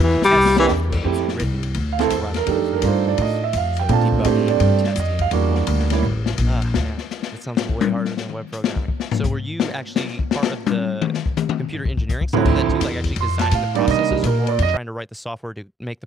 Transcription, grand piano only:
0.56 A#3 C4 D4 E4 G4
1.05 A3 C4 E4 G4
1.93 F5
2.00 A3 C4 E4 A4
2.05 C5
2.16 A4
2.37 A#4
2.47 A3 D4 D#4 G4
2.52 A4
2.73 A#4
2.83 A3 D4 D#4 F4
2.88 C5
3.08 D5
3.22 D#5
3.44 E5
3.57 F5
3.79 G5
3.89 A3 C4 D4 F4
3.93 A5
4.25 A3 C4 D4 G4
4.50 D5
5.00 D#5
5.21 F5
5.32 G3 A#3 D4 F#4
5.91 G3 A#3 C#4 E4
12.33 D2 F3 A3 C4 E4
13.21 C6
13.41 A5
13.55 F5
13.75 G3 A#3 D4 D#4 D5
13.91 D#5
14.11 G4
14.26 A#4
14.48 D5
14.62 D#5

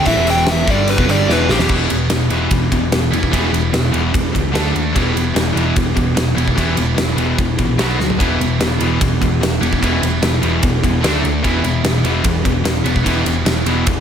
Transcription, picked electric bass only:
0.06 A1
0.17 E1
0.67 G1
0.98 E1
1.09 G1
1.28 E1
1.49 A#1
1.59 E1
1.69 E1
1.91 E1
2.11 E1
2.30 E1
2.51 E1
2.72 E1
2.91 E1
3.12 E1
3.33 E1
3.52 E1
3.73 E1
3.94 E1
4.15 E1
4.35 C#2
4.55 D2
4.75 D#2
4.95 E1
5.15 E1
5.35 E1
5.55 E1
5.76 E1
5.97 E1
6.16 E1
6.36 E1
6.58 E1
6.78 E1
6.97 E1
7.17 E1
7.38 E1
7.58 A#1
7.78 B1
7.99 D2
8.20 E1
8.39 E1
8.60 E1
8.81 E1
9.01 E1
9.21 E1
9.41 E1
9.61 E1
9.82 E1
10.02 E1
10.22 E1
10.43 E1
10.62 E1
10.84 E1
11.04 D2
11.24 D2
11.44 E1
11.64 E1
11.84 E1
12.04 E1
12.24 E1
12.45 E1
12.64 E1
12.85 E1
13.06 E1
13.25 E1
13.46 E1
13.66 E1
13.87 E1

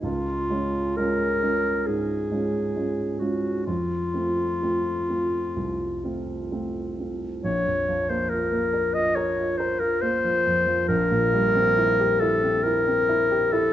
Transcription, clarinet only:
0.02 F4
0.97 A#4
1.87 G#4
3.20 F#4
3.66 F4
7.44 C#5
8.09 C5
8.30 A#4
8.94 D#5
9.16 C#5
9.58 C5
9.80 A#4
10.02 C5
10.88 A#4
12.20 A4
12.64 A#4
13.52 A4

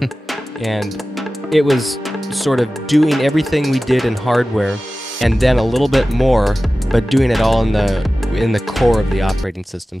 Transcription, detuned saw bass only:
0.29 F1
1.70 F1
2.41 G1
3.11 F1
4.17 G1
5.23 G1
5.94 F1
7.34 F1
8.05 G1
8.76 F1

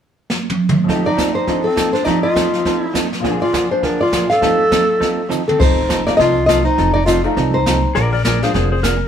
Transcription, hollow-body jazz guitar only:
0.88 F3 C4 D#4 A4
1.17 F3 C4 D#4 A4
1.47 F3 C4 D#4 A4
1.76 F3 C4 D#4 A4
2.06 F3 C4 D#4 A4
2.35 F3 C4 D#4 A4
2.65 F3 C4 D#4 A4
2.94 F3 C4 D#4 A4
3.23 A#2 D3 F3 A#3 D4 G#4
3.53 A#2 D3 F3 A#3 D4 G#4
3.83 A#2 D3 F3 A#3 D4 G#4
4.12 A#2 D3 F3 A#3 D4 G#4
4.42 F3 C4 D#4 A4
4.71 F3 C4 D#4 A4
5.00 F3 C4 D#4 A4
5.29 F3 C4 D#4 A4
5.59 F3 C4 D#4 A4
5.89 F3 C4 D#4 A4
6.18 F3 C4 D#4 A4
6.48 F3 C4 D#4 A4
6.78 F3 C4 D#4 A4
7.08 F3 C4 D#4 A4
7.37 F3 C4 D#4 A4
7.66 F3 C4 D#4 A4
7.95 D3 F3 A#3 D4 G#4
8.26 D3 F3 A#3 D4 G#4
8.54 D3 F3 A#3 D4 G#4
8.83 D3 F3 A#3 D4 G#4

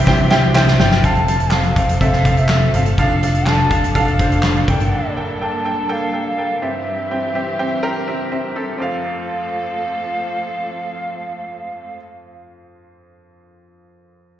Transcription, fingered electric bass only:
0.07 C2
0.79 G1
1.04 F1
1.76 F1
2.01 F1
2.73 G1
2.98 F1
3.71 F1
3.95 F1
4.68 G1

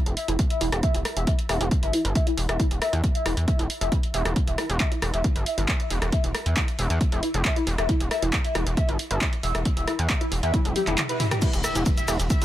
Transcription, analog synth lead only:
0.17 E5
0.28 E4
0.50 E5
0.61 E4
0.83 E5
0.94 E4
1.17 E5
1.27 E4
1.49 E5
1.61 E4
1.83 E5
1.93 E4
2.15 E5
2.27 E4
2.49 E5
2.60 E4
2.82 E5
2.93 E4
3.15 E5
3.26 E4
3.48 E5
3.59 E4
3.81 E5
3.92 E4
4.14 E5
4.26 E4
4.47 E5
4.58 E4
4.80 E5
4.92 E4
5.14 E5
5.24 E4
5.46 E5
5.58 E4
5.80 E5
5.90 E4
6.12 E5
6.24 E4
6.46 E5
6.57 E4
6.79 E5
6.90 E4
7.12 E5
7.23 E4
7.45 E5
7.56 E4
7.78 E5
7.89 E4
8.11 E5
8.22 E4
8.45 E5
8.55 E4
8.77 E5
8.89 E4
9.11 E5
9.21 E4
9.43 E5
9.55 E4
9.77 E5
9.88 E4
10.10 E5
10.21 E4
10.43 E5
10.54 E4
10.76 G4
10.87 E4
11.09 B4
11.20 E4
11.31 G4
11.42 E4
11.64 E5
11.75 E4
11.97 E5
12.08 E4
12.30 E5

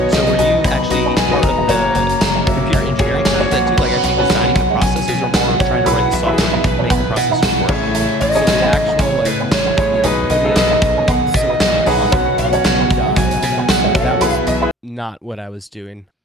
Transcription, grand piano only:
Already playing: B2 B3 D#4 F#4 D#5
0.38 B3 D#4 F#4 D#5
0.90 B3 D#4 F#4 D#5
1.30 B3 D#4 F#4 D#5
1.68 A#3 C#4 F#4 C#5
2.46 A#3 C#4 F#4 E5
2.99 A#3 C#4 F#4 G#4
3.39 A#3 C#4 F#4 C#5
3.77 B2 C#4 F#4 B4
4.17 C#4 F#4 B4
5.59 C#4 F#4 C#5
5.85 B2 E4 G#4 B4
6.26 E4 F#4 B4
6.33 G#4
7.68 A2 A3 C#4 E4 G#4 C#5
8.35 A3 C#4 E4 G#4 C#5
9.77 A3 C#4 E4 G#4 C#5
10.03 B2 D#4 G#4 B4
10.44 D#4 G#4 A4
10.51 B4
11.86 D#4 G#4 B4
12.12 B2 C#4 F#4 B4
12.52 C#4 F#4 C#5
13.94 C#4 F#4 A4
14.20 B2 E4 G#4 B4
14.61 E4 G#4 B4

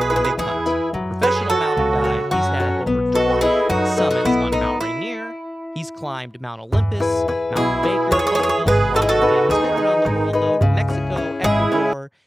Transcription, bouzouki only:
0.01 B4
0.10 B4
0.16 B4
0.24 B4
0.39 G#4
1.23 B4
1.50 A4
2.31 F#4
3.15 A4
3.41 G#4
3.70 F#4
4.11 F#4
4.25 E4
4.53 D#4
4.81 E4
7.57 G#4
8.12 C#5
8.19 C#5
8.27 C#5
8.35 C#5
8.43 C#5
8.49 C#5
8.68 B4
8.96 A4
9.02 G#4
9.09 A4
9.51 G#4
11.44 G#4

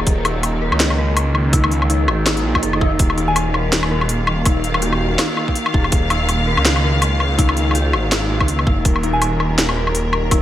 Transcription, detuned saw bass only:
0.07 D#1
0.36 D#1
0.72 C#2
2.08 G#1
2.45 A#1
2.63 F1
3.00 D#1
3.73 D#1
4.46 D#1
5.74 D#1
5.92 D#1
6.21 D#1
6.58 C#2
7.94 G#1
8.41 C#2
8.67 F#1
8.77 D#1
8.85 D#1
9.58 D#1
10.31 D#1

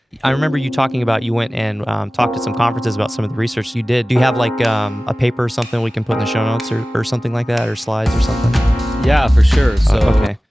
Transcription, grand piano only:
0.25 C4 C#4 F4 A#4
2.20 C4 C#4 F4 A#4
4.15 C4 D#4 G#4 A#4
6.11 C4 D#4 G#4 A#4
8.06 A#3 C4 C#4 F4 A#4
8.55 A#3 C4 C#4 F4 A#4
10.01 A#3 C4 C#4 F4 A#4

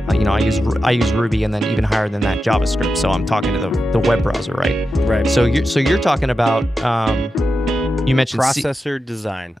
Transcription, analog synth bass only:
0.10 C#2
0.56 C#2
1.01 C#2
2.22 A#1
2.53 G#1
2.98 G#1
3.43 G#1
3.74 F#1
4.65 F#1
4.95 C#2
5.40 C#2
5.86 C#2
7.07 A#1
7.38 G#1
7.83 G#1

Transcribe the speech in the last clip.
Uh, you know, I use I use Ruby, and then even higher than that, JavaScript. So I'm talking to the the web browser, right? Right. So you're so you're talking about um, you mentioned C- Processor design.